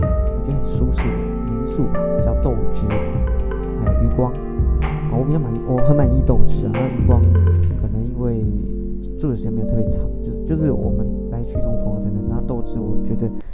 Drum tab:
HH |x-----x-----x-----------x-----------x-----x-----|x-----x-----x-----------x-----------x-----x-----|x-----x-----x-----------x-----------x-----x-----|x-----x-----x-----o-----x-----------x-----x-x-x-|
CP |------------------------x-----------------------|------------------------x-----------------------|------------------------x-----------------------|------------------------x-----------------------|
SD |------------------------------------------------|---------------------------------r-----r--------|------------------------------------------------|---------------------------------r-----r--r-----|
BD |o-----------------o-----------------------------|------o-----------------------o-----------------|o-----------------o-----------------------------|------o-----------------------o-----------------|

HH |------------------------------------------------|------------------------------------------------|------------------------------------------------|
CP |------------------------------------------------|------------------------------------------------|------------------------------------------------|
SD |------------------------------------------------|------------------------------------------------|------------------------------------------------|
BD |------------------------------------------------|------------------------------------------------|------------------------------------------------|